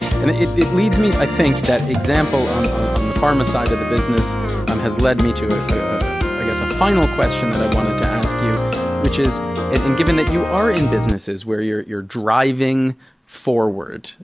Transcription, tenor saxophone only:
2.15 A#3
2.47 C4
2.98 C#4
3.66 D#4
3.98 A#3
5.71 D#4
6.01 G4
6.22 F4
7.22 D#4
7.53 C4
7.74 D#4
8.19 C#4
8.26 D4
8.58 C4
8.77 C4
9.08 A#3
9.78 D4
10.08 F4
10.30 D#4

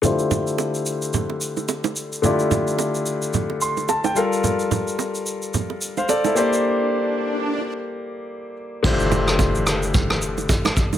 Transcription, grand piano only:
0.02 D3 A3 E4 F4 G4 C5
2.22 D3 A3 E4 F4 G4 D5
3.61 C6
3.89 A5
4.05 G5
4.15 G3 F4 A4 A#4 F5
5.98 C5 F5
6.09 A4 D5
6.25 E4 A4
6.35 A#3 G4 C5 D5
8.83 D3 A3 E4 F4 G4 C5

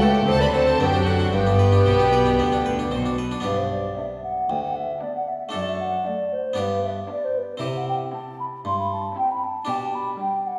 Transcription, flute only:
0.01 B4
0.27 C5
0.41 D5
0.53 C5
0.80 B4
1.06 A4
1.33 B4
3.44 B4
3.57 C5
3.71 D5
3.97 E5
4.23 F#5
4.49 G5
4.63 F#5
4.76 E5
5.02 D5
5.16 F#5
5.28 E5
5.54 D5
5.68 E5
5.80 F#5
6.06 D5
6.32 C5
6.58 B4
6.84 E5
7.11 D5
7.24 C5
7.37 B4
7.63 E5
7.76 F#5
7.89 G5
8.14 A5
8.40 B5
8.66 C6
8.79 B5
8.91 A5
9.18 G5
9.31 B5
9.44 A5
9.69 G5
9.82 A5
9.95 B5
10.20 G5
10.46 F#5

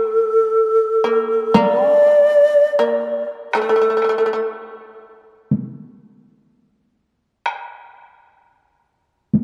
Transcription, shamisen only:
Already playing: A3
1.04 A#3
1.54 A#3
1.92 D4
2.79 A#3
3.55 A3
3.62 A3
3.69 A3
3.76 A3
3.82 A3
3.90 A3
3.97 A3
4.04 A3
4.09 A3
4.18 A3
4.26 A3
4.33 A3

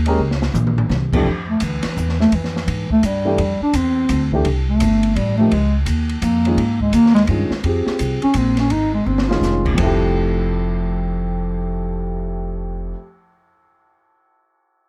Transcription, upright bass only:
Already playing: D#2
0.18 C#2
0.54 A#1
0.89 C2
1.26 F2
1.61 D2
1.84 muted upright bass stroke
1.97 E2
2.32 F2
2.67 G#2
2.90 muted upright bass stroke
3.03 G2
3.38 F2
3.61 muted upright bass stroke
3.73 E2
4.09 D2
4.44 C2
4.81 G1
5.15 A1
5.52 C#2
5.86 D#2
6.22 F2
6.57 G#2
6.92 D#2
7.28 G2
7.51 muted upright bass stroke
7.64 F2
7.87 muted upright bass stroke
8.00 C2
8.24 muted upright bass stroke
8.35 A#1
8.71 G#1
9.06 G1
9.41 F1
9.77 F1

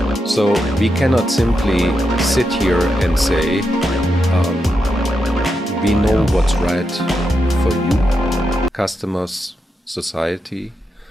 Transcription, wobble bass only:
Already playing: A#1
0.56 C2
1.38 A#1
2.20 C2
2.60 A#1
3.01 A#1
3.83 C2
4.65 A#1
5.87 C2
6.28 F1
7.09 F#1
7.91 F1

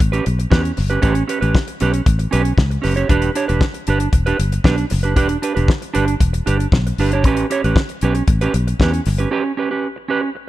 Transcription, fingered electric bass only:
0.01 A1
0.27 B1
0.52 E2
0.78 G1
1.03 A1
1.42 A1
1.82 B1
2.07 A1
2.33 B1
2.58 C#2
2.85 F#1
3.10 E1
3.49 E1
3.88 G1
4.13 E1
4.39 G1
4.65 B1
4.92 F#1
5.17 E1
5.57 E1
5.96 G1
6.21 E1
6.47 G1
6.72 B1
6.98 G1
7.25 A1
7.64 A1
8.03 B1
8.28 A1
8.54 B1
8.80 E2
9.07 G1

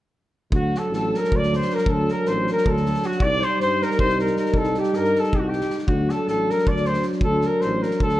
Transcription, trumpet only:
0.55 F#4
0.78 A4
0.95 A4
1.16 A#4
1.36 D5
1.55 C5
1.75 A#4
1.89 A4
2.11 A#4
2.27 C5
2.52 A#4
2.70 A4
3.06 F#4
3.23 D5
3.44 C5
3.61 C5
3.82 A#4
4.00 C5
4.20 A#4
4.39 A#4
4.57 A4
4.80 G4
4.95 A#4
5.19 A4
5.36 G4
5.40 F#4
5.49 G4
5.87 F#4
6.10 A4
6.29 A4
6.51 A#4
6.68 D5
6.86 C5
7.24 A4
7.46 A#4
7.61 C5
7.82 A#4
8.02 A4

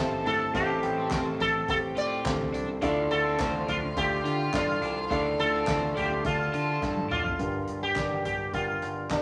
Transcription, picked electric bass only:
Already playing: A1
0.25 G1
0.54 A1
0.83 A1
1.12 A1
1.39 A1
1.69 A1
1.97 A2
2.26 D2
2.54 C2
2.83 D2
3.11 D2
3.40 D2
3.68 D2
3.97 D2
4.25 D3
4.54 G2
4.82 C2
5.11 D2
5.39 D2
5.68 D2
5.97 D2
6.25 D2
6.54 D3
6.82 G2
7.11 F1
7.39 G1
7.68 G1
7.96 G1
8.24 G1
8.53 G1
8.82 G1
9.10 G1

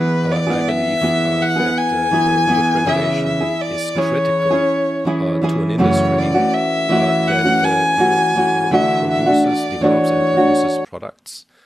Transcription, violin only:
Already playing: B4
0.32 D5
0.68 E5
1.42 F#5
1.78 G#5
2.89 E5
3.26 E5
3.61 D5
3.98 C#5
5.82 C#5
6.18 D5
6.54 E5
7.28 F#5
7.65 G#5
8.74 E5
9.11 E5
9.47 D5
9.82 C#5

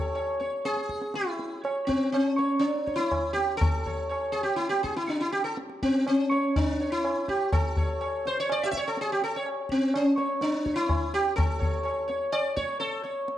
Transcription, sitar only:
Already playing: A4 C#5
0.15 C#5
0.40 C#5
0.65 G#4
1.15 E4
1.64 C#5
1.87 C4
2.12 C4
2.24 C#4
2.38 C#5
2.59 C#4
2.71 D4
2.86 C#5
2.96 E4
3.33 G4
3.57 A4
3.86 C#5
4.09 C#5
4.32 G#4
4.43 G4
4.56 E4
4.69 G4
4.83 G#4
4.97 E4
5.09 D4
5.21 E4
5.32 G4
5.44 A4
5.83 C4
6.07 C4
6.18 C#4
6.31 C#5
6.56 D4
6.80 C#5
6.92 E4
7.29 G4
7.53 A4
7.77 C#5
8.01 C#5
8.27 C5
8.40 C#5
8.52 D5
8.63 G4 E5
8.71 E5
8.77 C#5
8.88 A4
9.01 G#4
9.12 G4
9.24 A4
9.36 C#5
9.72 C4
9.95 C#4
10.18 C#5
10.42 D4
10.65 C#5
10.76 E4
11.14 G4
11.36 A4
11.59 C#5
11.83 C#5
12.08 C#5
12.32 D5
12.56 C#5
12.80 A4
13.03 C#5

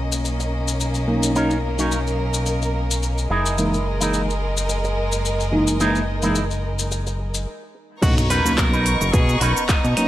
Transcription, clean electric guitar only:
0.24 muted clean electric guitar stroke
0.40 muted clean electric guitar stroke
0.52 muted clean electric guitar stroke
1.08 muted clean electric guitar stroke
1.35 C#4 D#4 A#4
1.79 C#4 D#4 C#5
2.19 muted clean electric guitar stroke
2.47 muted clean electric guitar stroke
2.62 muted clean electric guitar stroke
2.74 muted clean electric guitar stroke
3.30 D#4 E4 G#4 A#4
4.01 D#4 E4 G#4 A#4
4.41 muted clean electric guitar stroke
4.69 muted clean electric guitar stroke
4.84 muted clean electric guitar stroke
4.96 muted clean electric guitar stroke
5.52 muted clean electric guitar stroke
5.80 D#4 E4 G#4 A#4
6.23 D#4 E4 G#4 A#4
6.64 muted clean electric guitar stroke
6.91 muted clean electric guitar stroke
7.07 muted clean electric guitar stroke
7.19 muted clean electric guitar stroke
7.75 muted clean electric guitar stroke
8.30 C#4 D#4 A#4 B4
8.73 C#4 D#4 A#4 B4
9.41 C#4 D#4 A#4 B4
9.84 muted clean electric guitar stroke

